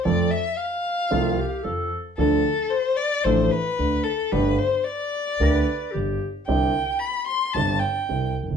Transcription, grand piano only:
X:1
M:4/4
L:1/16
Q:1/4=112
K:Gmix
V:1 name="Grand piano" clef=bass
[F,,F,A,CA]2 z6 [C,,C,F,A,CA]2 z2 [F,,F,]2 z2 | [D,,D,F,A,DA]2 z6 [A,,,A,,F,A,DA]2 z2 [D,,D,]2 z2 | [G,,,G,,D,A,B,G]2 z6 [D,,D,A,B,G]2 z2 [G,,,G,,]2 z2 | [C,,C,D,G,CG]2 z6 [G,,,G,,D,G,CG]2 z2 [C,,C,]2 z/2 ^F,,,/2 G,,,/2 z/2 |]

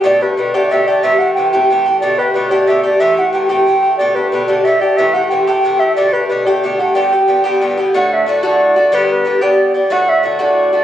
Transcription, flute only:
X:1
M:6/8
L:1/8
Q:3/8=122
K:G
V:1 name="Flute"
d B B d e d | e f g g3 | d B B d e d | e f g g3 |
d B B d e d | e f g g2 e | d B B d z f | g4 z2 |
f e d d3 | B B2 d2 d | f e d d3 |]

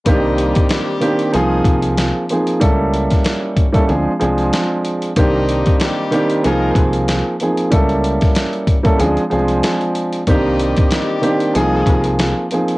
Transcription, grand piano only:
X:1
M:4/4
L:1/16
Q:"Swing 16ths" 1/4=94
K:Cm
V:1 name="Grand piano"
[E,B,CDG]6 [E,B,CDG]2 [F,B,CEA]6 [F,B,CEA]2 | [G,B,^C=E=A]6 z [G,B,CEA] [F,_A,=CD_A] z [F,A,CDA]6 | [E,B,CDG]6 [E,B,CDG]2 [F,B,CEA]6 [F,B,CEA]2 | [G,B,^C=E=A]6 z [G,B,CEA] [F,_A,=CD_A] z [F,A,CDA]6 |
[E,B,CDG]6 [E,B,CDG]2 [F,B,CEA]6 [F,B,CEA]2 |]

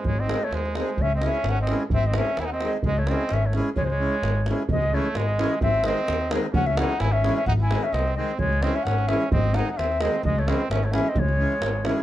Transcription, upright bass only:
X:1
M:2/4
L:1/8
Q:"Swing 16ths" 1/4=130
K:C#m
V:1 name="Upright bass" clef=bass
G,,,2 D,,2 | C,,2 G,,,2 | G,,,2 D,,2 | C,,2 G,,,2 |
C,,2 G,,,2 | C,,2 G,,,2 | G,,,2 D,,2 | C,,2 G,,,2 |
G,,,2 ^B,,,2 | C,,2 G,,,2 | G,,,2 D,,2 | C,,2 G,,,2 |
C,,2 G,,,2 |]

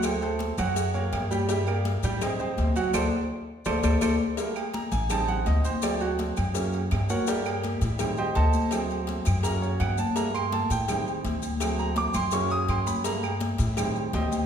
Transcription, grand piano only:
X:1
M:4/4
L:1/8
Q:1/4=166
K:Dphr
V:1 name="Grand piano"
[A,Ac] [A,Ac]2 [^F,^F^f]2 [^A,^A^c]2 [G,Gg] | [G,Gg] [B,Bd]2 [G,Gg] [Cce] [Cce]2 [^F,^F^f] | [Acd] z3 [Acd] [Acd] [Acd] z | [K:Gm] z2 b _a =a ^f e c |
d ^F z4 z [F^A^c^f] | [GBdg]3 z2 [Gceg] [Acea]2- | [Acea] z3 ^a ^c ^f =a | b c' a g2 z3 |
z b d' c' ^c' e' =c' =b | b2 z4 [Gceg]2 |]
V:2 name="Grand piano"
z8 | z8 | z8 | [K:Gm] [G,A,B,] z3 [G,CE]4 |
[^F,A,C]3 z [F,^A,^C] z3 | [G,B,A]3 z [E,G,C] z3 | [^F,A,C]3 z [F,^A,^C]3 z | [G,A,B,]4 [E,G,C]3 z |
[^F,A,C]3 z [F,^A,^C]4 | [G,A,B,] z3 [E,G,C]3 z |]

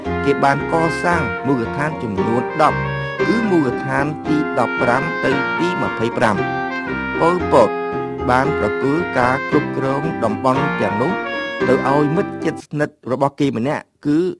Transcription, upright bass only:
X:1
M:2/4
L:1/8
Q:1/4=114
K:Fm
V:1 name="Upright bass" clef=bass
F,, z C,,2 | F,, z F,,2 | G,, z D,,2 | C,, C, B,, G,, |
F,, z =B,,,2 | B,,, z B,,,2 | C,, z C,,2 | F,, z C,, =E,, |
F,, z G,,2 | C,, z G,,2 | B,,, z B,,,2 | C,, z G,,,2 |]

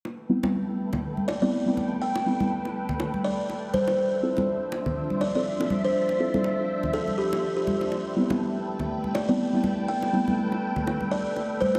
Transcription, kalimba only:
X:1
M:4/4
L:1/16
Q:"Swing 16ths" 1/4=122
K:Am
V:1 name="Kalimba"
z8 z2 d d2 z3 | g4 z6 d2 z2 c c | z8 z2 d d2 z2 c- | c z6 z A2 G2 z G3 |
z8 z2 d d2 z3 | g4 z6 d2 z2 c c |]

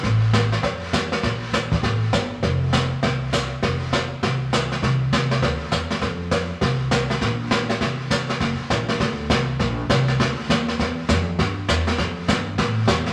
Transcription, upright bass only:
X:1
M:4/4
L:1/8
Q:"Swing" 1/4=201
K:Fmix
V:1 name="Upright bass" clef=bass
A,,,4 F,,4 | B,,,4 A,,,2 G,,,2 | F,,,4 C,,4 | F,,,4 C,,4 |
C,,2 C,,2 D,,2 =E,,2 | F,,4 C,,4 | B,,,4 F,,,4 | _G,,, z B,,,2 D,,2 C,,2 |
B,,,2 C,,2 D,,2 E,,2 | =E,,2 F,,2 G,,2 E,,2 | F,,2 G,,2 A,,2 =E,,2 |]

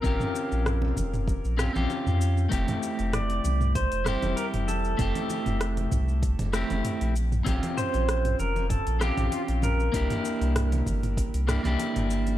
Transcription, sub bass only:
X:1
M:4/4
L:1/16
Q:"Swing 16ths" 1/4=97
K:F
V:1 name="Sub bass" clef=bass
B,,, z2 B,,,3 F,,,3 B,,,2 B,,, z F,,3 | F,,, z2 F,,,3 C,,3 F,,,2 F,,, z F,,,3 | F,,, z2 F,,,3 C,,3 F,,,2 F,,, z B,,,3 | B,,, z2 B,,,3 F,,,3 B,,,2 B,,, z B,,,3 |
C,, z2 C,,3 G,,,3 C,,2 C,, z G,,,3 |]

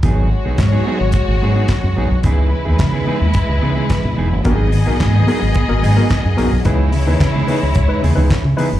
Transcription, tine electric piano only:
X:1
M:4/4
L:1/16
Q:1/4=109
K:G#m
V:1 name="Tine electric piano"
z16 | z16 | [B,FA] z [G,,D,] [B,FA] [FA] [G,,D,] [B,FA] z2 [B,FA] [G,,D,] [B,FA] z2 [B,FA] z | [DEB] z [C,G,] [DEB] [EB] [C,G,] [DEB] z2 [DEB] [C,G,] [DEB] z2 [DEB] z |]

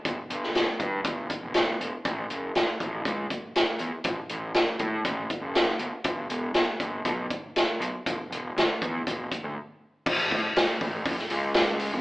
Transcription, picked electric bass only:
X:1
M:4/4
L:1/16
Q:1/4=120
K:Glyd
V:1 name="Picked electric bass" clef=bass
G,,, z G,,,2 E,,, z G,,2 G,,,2 z E,,,3 E,,, z | A,,,2 F,,,2 A,,, z A,,,2 C,,2 z4 E,, z | A,,, z A,,,2 F,,, z A,,2 A,,,2 z F,,,3 G,,, z | G,,,2 E,,,2 G,,, z G,,,2 B,,,2 z4 B,,, z |
E,,, z E,,,2 D,, z E,,2 E,,,2 z D,, z4 | [K:A] A,,,2 A,, z C,, z A,,,2 F,,, z C,,4- C,, F,,, |]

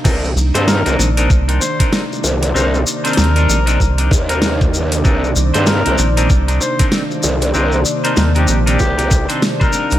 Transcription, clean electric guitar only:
X:1
M:4/4
L:1/16
Q:"Swing 16ths" 1/4=96
K:Cm
V:1 name="Clean electric guitar"
[CDEB]2 z [CDEc]2 [CDEB]2 [CDEB] z [CDEB] z [CDEB]2 z3 | [CDEB]2 z [CDEc]2 [CDEB]2 [CDEB] z [CDEB] z [CDEB]2 z3 | [CDEB]2 z [CDEc]2 [CDEB]2 [CDEB] z [CDEB] z [CDEB]2 z3 | [CDEB]2 z [CDEc]2 [CDEB]2 [CDEB] z [CDEB] z [CDEc] z [CDEc] [CDEB]2 |]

